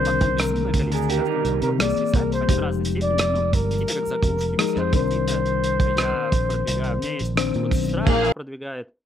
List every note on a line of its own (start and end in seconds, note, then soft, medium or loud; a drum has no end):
0.00 0.71 C2 medium
0.00 1.81 D3 medium
0.00 1.81 D#3 medium
0.00 0.18 F3 soft
0.00 1.79 C4 medium
0.00 0.18 D4 medium
0.00 1.81 D4 medium
0.00 1.80 G#4 medium
0.00 1.81 A#4 medium
0.00 0.42 C5 loud
0.05 closed hi-hat medium
0.21 kick medium
0.21 closed hi-hat soft
0.38 0.92 A#4 medium
0.38 cross-stick medium
0.38 closed hi-hat medium
0.56 closed hi-hat soft
0.74 1.19 D2 medium
0.74 kick medium
0.74 closed hi-hat medium
0.92 1.08 D4 soft
0.92 1.12 G#4 medium
0.92 1.08 A#4 medium
0.92 closed hi-hat soft
1.09 1.26 A#3 medium
1.09 1.26 G4 medium
1.09 1.62 A#4 medium
1.09 closed hi-hat medium
1.26 1.77 G3 soft
1.26 1.76 D#4 medium
1.45 1.59 C2 medium
1.45 closed hi-hat medium
1.62 1.77 C3 medium
1.62 1.70 A#4 medium
1.62 closed hi-hat soft
1.78 1.94 C2 medium
1.78 2.29 E3 medium
1.78 2.29 A#3 medium
1.78 2.29 C4 medium
1.78 2.30 G#4 medium
1.78 2.17 D5 medium
1.78 cross-stick loud
1.78 closed hi-hat medium
1.97 closed hi-hat soft
2.14 2.44 C2 medium
2.14 2.32 A#4 medium
2.14 kick medium
2.14 closed hi-hat medium
2.32 2.72 C5 medium
2.32 closed hi-hat soft
2.48 3.54 F1 medium
2.48 3.49 F3 medium
2.48 3.49 G#3 medium
2.48 3.50 D#4 medium
2.48 3.50 G4 medium
2.48 kick medium
2.48 closed hi-hat medium
2.85 closed hi-hat medium
3.01 3.56 D5 medium
3.01 closed hi-hat soft
3.18 cross-stick medium
3.18 closed hi-hat medium
3.35 closed hi-hat soft
3.53 3.83 G1 medium
3.53 4.59 A#4 medium
3.53 kick medium
3.53 closed hi-hat medium
3.71 closed hi-hat soft
3.88 closed hi-hat medium
4.07 muted fingered electric bass stroke soft
4.23 4.53 F1 medium
4.23 kick medium
4.23 closed hi-hat medium
4.41 closed hi-hat soft
4.58 4.93 F3 medium
4.58 4.93 G#3 medium
4.58 4.93 D#4 medium
4.58 4.94 G#4 medium
4.58 4.80 A#4 medium
4.58 cross-stick loud
4.58 closed hi-hat medium
4.76 4.91 F2 medium
4.76 4.94 C5 medium
4.76 cross-stick soft
4.92 6.12 C2 medium
4.92 6.04 D#3 medium
4.92 6.04 C4 medium
4.92 6.05 D4 medium
4.92 6.05 A#4 medium
4.92 7.34 C5 medium
4.92 kick medium
4.92 closed hi-hat medium
5.11 closed hi-hat soft
5.28 closed hi-hat medium
5.46 closed hi-hat soft
5.64 closed hi-hat medium
5.80 kick medium
5.80 closed hi-hat soft
5.97 cross-stick medium
5.97 closed hi-hat medium
6.32 6.62 A#1 medium
6.32 kick medium
6.32 closed hi-hat medium
6.50 closed hi-hat soft
6.67 6.97 C2 medium
6.67 closed hi-hat medium
6.84 closed hi-hat soft
7.02 muted fingered electric bass stroke soft
7.02 closed hi-hat medium
7.19 7.50 A#1 medium
7.19 closed hi-hat soft
7.36 7.87 D#3 medium
7.36 7.87 C4 medium
7.36 7.88 D4 medium
7.36 7.88 C5 medium
7.36 cross-stick loud
7.36 closed hi-hat medium
7.54 7.70 A#2 medium
7.54 closed hi-hat soft
7.71 8.02 B1 medium
7.71 kick medium
7.71 open hi-hat medium
7.89 closed hi-hat soft
8.06 8.32 A#1 medium
8.06 8.32 F3 medium
8.06 8.32 A#3 medium
8.06 8.32 D#4 medium
8.06 8.32 G#4 medium
8.06 8.32 A#4 medium
8.06 8.32 F5 medium
8.06 kick loud
8.06 crash medium
8.24 closed hi-hat soft